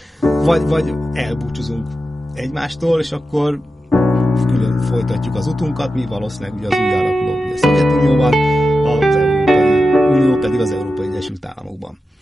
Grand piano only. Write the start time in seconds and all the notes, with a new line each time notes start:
0.23 D2 D3 D4 F#4 A4 D5
3.92 B1 B2 D4 F#4 B4 C#5
7.63 D2 D3 D4 A4 D5 F#5
9.47 D4 F#4 A4 D5
9.93 D4 F#4 A4 D5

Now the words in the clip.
vagy, vagy elbúcsúzunk egymástól, és akkor külön folytatjuk az utunkat, mi valószínűleg ugye az új alakuló ugye Szovjetunióban, az Európai Unió pedig az Európai Egyesült Államokban.